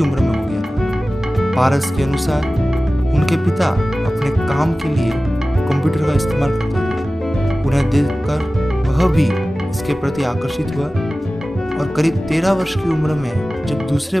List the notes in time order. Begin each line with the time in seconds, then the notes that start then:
Already playing: F#2
0.04 B3 D4 F#4, bodhran
0.17 D2 D3 F#3 A3 D4 E4 F#4, bodhran
0.34 A3 D4 F#4, bodhran
0.48 F#3 A3 D4 F#4, bodhran
0.64 A3 D4 F#4, bodhran
0.77 A1 D3 F#3 A3 D4 F#4, bodhran
0.93 A3 D4 F#4, bodhran
1.01 B4
1.07 F#3 A3 D4 F#4 A4, bodhran
1.15 bodhran
1.23 A3 D4 F#4, bodhran
1.36 F#2 C#3 F#3 A3 C#4 F#4 A4, bodhran
1.53 F#3 A3 C#4 F#4 B4, bodhran
1.66 F#3 A3 C#4 F#4 A4, bodhran
1.82 F#3 A3 C#4 F#4, bodhran
1.96 C#2 F#2 C#3 F#3 A3 C#4 F#4, bodhran
2.13 F#3 A3 C#4 F#4, bodhran
2.27 F#3 A3 C#4 E4 F#4, bodhran
2.35 bodhran
2.42 F#3 A3 C#4 E4 F#4, bodhran
2.56 B1 B2 F#3 B3 D4 E4 F#4, bodhran
2.72 B3 D4 F#4, bodhran
2.86 F#3 B3 D4 F#4, bodhran
3.02 B3 D4 E4 F#4
3.15 F#2 B2 F#3 B3 D4 F#4, bodhran
3.32 B3 D4 F#4
3.46 F#3 B3 D4 F#4 A4, bodhran
3.54 bodhran
3.61 B3 D4 F#4, bodhran
3.75 A1 A2 E3 A3 C#4 E4 A4, bodhran
3.92 A3 C#4 E4 A4 B4, bodhran
4.05 A3 C#4 E4 A4, bodhran
4.21 A3 C#4 E4 A4, bodhran
4.35 E2 A2 E3 A3 C#4 E4 F#4 A4, bodhran
4.51 A3 C#4 E4 A4, bodhran
4.65 A3 C#4 E4 A4, bodhran
4.74 bodhran
4.81 A3 C#4 E4 A4, bodhran
4.94 B1 B2 F#3 B3 D4 E4 F#4, bodhran
5.11 B3 D4 F#4, bodhran
5.25 F#3 B3 D4 F#4, bodhran
5.41 B3 D4 E4 F#4, bodhran
5.54 F#2 B2 F#3 B3 D4 F#4, bodhran
5.70 B3 F#4, bodhran
5.84 F#3 B3 D4 F#4 A4, bodhran
5.93 bodhran
6.00 B3 D4 F#4 A4
6.14 A1 A2 E3 A3 C#4 E4 A4, bodhran
6.31 A3 C#4 E4 A4 B4, bodhran
6.44 A3 C#4 E4 A4, bodhran
6.61 A3 C#4 E4 A4, bodhran
6.74 E2 A2 E3 A3 C#4 E4 F#4 A4, bodhran
6.91 A3 C#4 E4 A4, bodhran
7.04 A3 C#4 E4 A4, bodhran
7.12 bodhran
7.20 A3 C#4 E4 A4
7.34 G1 G2 D3 G3 B3 D4 E4 G4, bodhran
7.50 G3 B3 D4 G4, bodhran
7.64 G3 B3 D4 G4, bodhran
7.80 G3 B3 D4 G4, bodhran
7.94 D2 G2 D3 G3 B3 D4 F#4 G4, bodhran
8.09 G3 B3 D4 G4, bodhran
8.23 G3 B3 D4 G4 A4, bodhran
8.32 bodhran
8.40 G3 B3 D4 G4, bodhran
8.54 B1 B2 F#3 B3 D4 F#4 A4, bodhran
8.70 B3 D4 F#4 G4, bodhran
8.83 F#3 B3 D4 F#4, bodhran
9.00 B3 D4 F#4 A4, bodhran
9.14 F#2 B2 F#3 B3 D4 F#4 B4, bodhran
9.30 B3 D4 F#4, bodhran
9.37 bodhran
9.43 F#3 B3 D4 F#4, bodhran
9.52 bodhran
9.60 B3 D4 F#4, bodhran
9.74 B2 F#3 B3 D4 F#4, bodhran
9.90 B3 D4 F#4, bodhran
10.04 B2 F#3 B3 D4 F#4 A4, bodhran
10.19 B3 D4 F#4 B4, bodhran
10.34 E3 B3 E4 G4 B4, bodhran
10.50 B3 E4 G4, bodhran
10.64 B2 E3 B3 E4 F#4 G4, bodhran
10.81 B3 E4 G4
10.94 A2 E3 A3 C#4 E4 A4, bodhran
11.10 A3 C#4 D4 E4 A4, bodhran
11.24 A2 E3 A3 C#4 E4 A4, bodhran
11.41 A3 C#4 E4 A4, bodhran
11.54 F#3 A3 C#4 F#4, bodhran
11.70 F#3 A3 C#4 F#4, bodhran
11.84 F#2 C#3 F#3 A3 C#4 F#4, bodhran
12.00 F#3 A3 C#4 F#4
12.14 B2 F#3 B3 D4 E4 F#4, bodhran
12.30 B3 D4 F#4, bodhran
12.44 B2 F#3 B3 D4 F#4, bodhran
12.60 B3 D4 F#4 A4, bodhran
12.74 E3 B3 E4 G4, bodhran
12.91 B3 E4 F#4 G4, bodhran
13.04 B2 E3 B3 E4 G4, bodhran
13.20 B3 E4 G4
13.34 A2 E3 A3 C#4 E4 F#4 A4, bodhran
13.50 A3 C#4 E4 A4, bodhran
13.64 A2 E3 A3 C#4 E4 A4, bodhran
13.80 A3 C#4 E4 A4, bodhran
13.94 F#3, bodhran